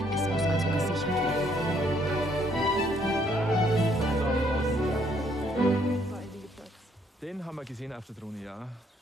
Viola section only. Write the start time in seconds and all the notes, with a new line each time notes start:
Already playing: G4
0.31 B4
1.78 A4
2.02 B4
2.27 A4
2.51 G4
3.25 A4
4.00 B4
4.78 F#4
5.56 G3 B3